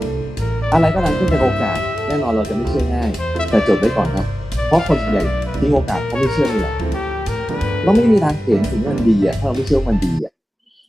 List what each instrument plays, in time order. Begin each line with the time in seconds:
Already playing: trombone A4
0.02 upright bass C2, kick, ride
0.37 upright bass A1, trumpet A#4, kick, hi-hat pedal, ride
0.62 trumpet D5
0.72 upright bass A#1, trumpet E5, kick, ride
0.83 upright bass G1
0.95 upright bass E1, trumpet C5
1.06 upright bass C2, grand piano G3 A#3 D4 E4, kick, hi-hat pedal, ride
1.28 trumpet E5, kick, ride
1.39 upright bass G2, grand piano G3 A#3 D4 E4
1.64 trombone E4
1.75 upright bass F2, trombone G4, kick, hi-hat pedal, ride
1.96 trombone A4, ride
2.09 upright bass E2, trombone E4, kick, ride
2.45 upright bass C2, trombone G4, kick, hi-hat pedal, ride
2.64 grand piano A3 C4 E4 F4, kick, ride
2.79 upright bass D2, kick, ride
3.01 snare
3.14 upright bass E2, kick, hi-hat pedal, ride
3.19 trumpet C5
3.34 grand piano A3 C4 E4 F4, ride
3.39 trumpet E5
3.48 upright bass D2, trumpet D5, kick, ride
3.59 upright bass C2
3.71 upright bass A1
3.83 upright bass C2, trumpet C5, kick, hi-hat pedal, ride
4.05 trumpet A#4, ride
4.17 upright bass G1, kick, ride
4.51 upright bass A#1, kick, hi-hat pedal, ride
4.57 trumpet D5
4.73 muted upright bass stroke, snare, ride
4.79 trumpet F5
4.86 upright bass A1, kick, ride
4.90 trumpet E5
5.06 grand piano A3 B3 D4 F4
5.20 upright bass B1, kick, hi-hat pedal, ride
5.24 trumpet D5
5.42 ride
5.46 trumpet B4
5.54 upright bass C2, grand piano G3 A#3 D4 E4, kick, ride
5.76 muted upright bass stroke, kick
5.88 upright bass A#1, kick, hi-hat pedal, ride
5.93 trumpet A#4
6.10 ride
6.15 trumpet C#5
6.23 upright bass A1, trumpet A#4, kick, ride
6.45 snare, ride
6.49 trumpet A4
6.57 upright bass C#2, hi-hat pedal
6.79 grand piano F3 A3 C4 E4, kick, ride
6.92 upright bass D2, trumpet G4, kick, ride
7.26 upright bass A2, trumpet A#4, kick, hi-hat pedal, ride
7.48 grand piano F3 A3 B3 D4, trumpet B4, muted upright bass stroke, ride
7.61 upright bass G2, kick, ride
7.83 trombone A4
7.95 upright bass B2, trombone G4, kick, hi-hat pedal, ride
8.17 ride
8.29 upright bass G2, kick, ride
8.51 grand piano E3 G3 A#3 D4 E5
8.64 upright bass C2, kick, hi-hat pedal, ride
8.76 upright bass A#1
8.86 upright bass G1, grand piano E3 G3 A#3 D4 C5
8.98 upright bass A#1, kick, ride
9.22 grand piano E5
9.32 upright bass G1, kick, hi-hat pedal, ride
9.54 muted upright bass stroke, snare, ride
9.67 upright bass F1, kick, ride
9.92 grand piano A5
10.02 upright bass C2, kick, hi-hat pedal, ride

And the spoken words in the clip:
อะไรก็ตามที่เป็นโอกาส แน่นอนเราจะไม่เชื่อง่ายแต่จดไว้ก่อนครับเพราะคนส่วนใหญ่ทิ้งโอกาสเพราะไม่เชื่อนี่แหละเราไม่มีทางเห็นสิ่งที่มันดีอะถ้าเราไม่เชื่อว่ามันดีอะ